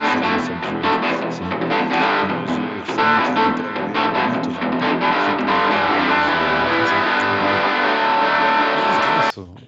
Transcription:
X:1
M:4/4
L:1/16
Q:1/4=154
K:Em
V:1 name="Overdriven electric guitar" clef=bass
[E,,B,,] [E,,B,,] [D,A,] [E,,B,,]2 z [E,,B,,]2 [D,A,] [E,,B,,] [E,,B,,] [E,,B,,] [E,,B,,]2 z [E,,B,,] | [E,,B,,] [G,,D,] [E,,B,,] [E,,B,,] [G,,D,G,]2 z [E,,B,,]2 [E,,B,,]2 z2 [E,,B,,] [D,A,D]2 | [E,,B,,] [E,,B,,] [D,A,] [E,,B,,]2 z [E,,B,,]2 [D,A,] [E,,B,,] [E,,B,,] [E,,B,,] [E,,B,,]2 z [E,,B,,] | [E,,B,,] [G,,D,] [E,,B,,] [E,,B,,] [G,,D,G,]2 z [E,,B,,] [G,,D,G,]2 [E,,B,,E,]2 [G,,D,] [C,G,] [D,A,D]2 |
[E,G,B,E]4 [E,G,B,E]2 [E,G,B,E]2 [G,,D,G,B,D]4 [G,,D,G,B,D]2 [G,,D,G,B,D]2 | [D,F,A,D]4 [D,F,A,D]2 [D,F,A,D]2 [D,F,A,D]4 [D,F,A,D]2 [D,F,A,D]2 |]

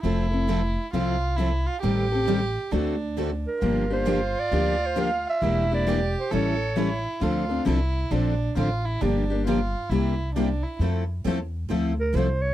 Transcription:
X:1
M:4/4
L:1/8
Q:"Swing" 1/4=134
K:Dm
V:1 name="Clarinet"
z8 | z6 z B- | B c2 d2 c f e- | e d2 c ^c3 z |
z8 | z8 | [K:F] z4 z B c _d |]
V:2 name="Violin"
E4 F2 E F | G4 D3 z | F8 | E2 G2 A2 E2 |
F2 E2 D2 F E | D2 F2 E2 D E | [K:F] z8 |]
V:3 name="Steel-string acoustic guitar"
[F,CEA] [CEA] [F,CEA] z [F,CEA] z [F,CEA] z | [_E,G,CGA] [CGA] [E,G,CGA] z [D,A,C^FA] z [D,A,CFA] z | [D,F,B,DG] [B,DG] [D,F,B,DG] z [D,F,B,DG] z [D,F,B,DG] z | [E,B,DG] [B,DG] [E,B,DG] z [E,G,^CEA] z [E,G,CEA] z |
[D,F,CDA] [CDA] [D,F,CDA] z [D,F,CDA] z [D,F,CDA] z | [D,F,B,DG] [B,DG] [D,F,B,DG] z [C,G,B,EG] z [C,G,B,EG] z | [K:F] [F,A,CEA] z [F,A,CEA] z [F,A,CEA] z [F,A,CEA] z |]
V:4 name="Steel-string acoustic guitar"
[F,CEA] z [F,CEA] z [F,CEA] z [F,CEA] z | [_E,G,CGA] z [E,G,CGA] z [D,A,C^FA] z [D,A,CFA] z | [D,F,B,DG] z [D,F,B,DG] z [D,F,B,DG] z [D,F,B,DG] z | [E,G,DEB] z [E,G,DEB] z [E,G,^CEA] z [E,G,CEA] z |
[D,F,CDA] z [D,F,CDA] z [D,F,CDA] z [D,F,CDA] z | [D,F,B,DG] z [D,F,B,DG] z [C,G,B,EG] z [C,G,B,EG] z | [K:F] [F,CEA] z [F,CEA] z [F,CEA] z [F,CEA] z |]
V:5 name="Upright bass" clef=bass
F,,,4 C,,4 | A,,,4 D,,4 | G,,,4 D,,4 | E,,,4 A,,,4 |
D,,2 C,,2 B,,,2 A,,,2 | G,,,4 C,,4 | [K:F] F,,2 E,,2 D,,2 C,,2 |]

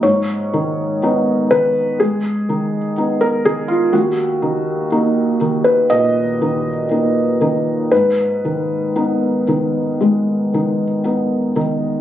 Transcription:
X:1
M:4/4
L:1/16
Q:1/4=61
K:Abdor
V:1 name="Felt piano"
d6 c2 A4- A B A F | G6- G c e8 | c12- c2 z2 |]
V:2 name="Felt piano"
A,,2 [E,E]2 [CE]2 [E,E]2 A,2 [E,E]2 [CE]2 [E,E]2 | E,,2 [E,E]2 [B,E]2 [E,E]2 B,,2 [E,E]2 [B,E]2 [E,E]2 | A,,2 [E,E]2 [CE]2 [E,E]2 A,2 [E,E]2 [CE]2 [E,E]2 |]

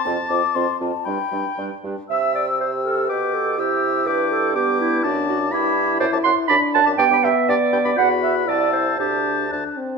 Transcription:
X:1
M:2/4
L:1/16
Q:1/4=121
K:C
V:1 name="Flute"
a2 d'2 c'2 a2 | b4 z4 | e'4 e'2 f'2 | g'4 g'4 |
g'4 g'4 | d'4 d'4 | [K:Dmix] a d' c' z a z c' d' | g d' b z g z b d' |
g'2 f'2 e'4 | g'4 f'2 z2 |]
V:2 name="Oboe"
a6 z2 | g6 z2 | e'4 e'4 | d'4 e'4 |
d'4 d'4 | a4 b4 | [K:Dmix] d a f z d z f a | d b g z d z g b |
b4 a4 | a4 a2 z2 |]
V:3 name="Clarinet"
F2 F2 F2 F2 | D2 D2 D2 D2 | e2 d2 c2 A2 | B2 A2 G4 |
B2 A2 G2 E2 | ^F2 F2 E4 | [K:Dmix] c2 c'2 b2 a2 | g2 e2 d4 |
f2 e2 d2 c2 | G4 z4 |]
V:4 name="French horn"
C2 C2 C2 C2 | G,2 G,2 G,2 G,2 | z4 G4- | G4 E4- |
E4 B,4 | D4 E4- | [K:Dmix] E4 D4 | B,8 |
F4 E4 | D4 D2 C2 |]
V:5 name="Bassoon" clef=bass
F,,2 F,,2 F,,2 F,,2 | G,,2 G,,2 G,,2 G,,2 | C,8 | B,,4 C,4 |
G,,8 | ^F,,4 G,,4 | [K:Dmix] F,, F,, F,, z F,, z F,, F,, | G,, G,, G,, z G,, z G,, G,, |
E,,4 C,,4 | D,,4 D,,2 z2 |]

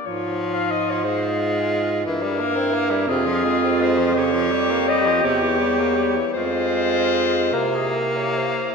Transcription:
X:1
M:6/8
L:1/16
Q:3/8=56
K:Fm
V:1 name="Clarinet"
d3 f e d c2 z4 | B6 A4 c2 | d4 e2 d6 | c6 B A B d c2 |]
V:2 name="Alto saxophone"
F6 F6 | =E6 F6 | G12 | F6 =E6 |]
V:3 name="Tenor saxophone" clef=bass
F,6 A,6 | =E, G, B, C B, G, C, F, A, C A, F, | D, F, G, B, G, F, C, =E, G, B, G, E, | A,6 B,6 |]
V:4 name="Bass clarinet" clef=bass
A,,12 | G,,6 F,,6- | F,,6 =E,,6 | F,,6 C,6 |]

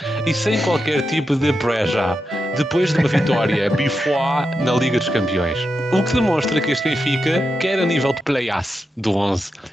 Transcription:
X:1
M:3/4
L:1/8
Q:"Swing" 1/4=132
K:G
V:1 name="Accordion"
d c e f g z | A G B d e d | B4 d2 | [K:Em] e2 d2 d2 |
B4 e2 | f2 e2 e2 |]
V:2 name="Steel-string acoustic guitar"
z2 [A,CDG] z [A,CDG] z | z2 [G,B,DF] z [G,B,DF] z | z2 [G,B,DF] z [G,B,DF] z | [K:Em] z2 [G,DEF] z [G,DEF] z |
z2 [A,B,EF] z [A,B,EF] z | z2 [A,B,CG] z [A,B,CG] z |]
V:3 name="Bass clarinet" clef=bass
A,,6 | G,, z4 z | D,6 | [K:Em] E,6 |
B,,6 | C,4- C, z |]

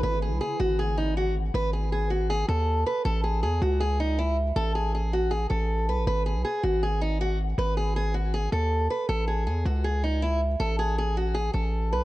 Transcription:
X:1
M:4/4
L:1/16
Q:1/4=159
K:G#phr
V:1 name="Steel-string acoustic guitar"
B2 G2 G2 F2 G2 D2 F2 z2 | B2 G2 G2 F2 G2 A4 B2 | A2 G2 G2 F2 G2 D2 E2 z2 | A2 G2 G2 F2 G2 A4 B2 |
B2 G2 G2 F2 G2 D2 F2 z2 | B2 G2 G2 F2 G2 A4 B2 | A2 G2 G2 F2 G2 D2 E2 z2 | A2 G2 G2 F2 G2 A4 B2 |]
V:2 name="808-style bass" clef=bass
G,,,3 B,,, z2 G,,,8- G,,,2 | G,,,8- G,,,2 D,,4 z2 | A,,,4 E,,2 C,,8- C,,2 | A,,,8- A,,,2 A,,,4 B,,, A,,, |
G,,,3 B,,, z2 G,,,8- G,,,2 | G,,,8- G,,,2 D,,4 z2 | A,,,4 E,,2 C,,8- C,,2 | A,,,8- A,,,2 A,,,4 B,,, z |]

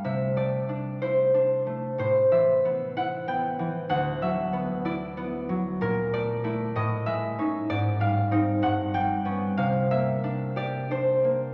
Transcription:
X:1
M:6/8
L:1/8
Q:3/8=63
K:Dm
V:1 name="Harp"
[Bdef] d2 c3 | c e2 ^f g2 | ^f e2 d3 | [K:Cmix] B d2 ^d e2 |
d f2 ^f g2 | f e2 d c2 |]
V:2 name="Harp"
[C,G,A,D] A, D E D A, | A,, E, =B, E B, E, | D,, ^F, =B, E B, F, | [K:Cmix] B,, A, [A,E] A,, ^G, [^C^D] |
_A,, G, [C_E] G,, G, [=B,^C] | C, B, D G D B, |]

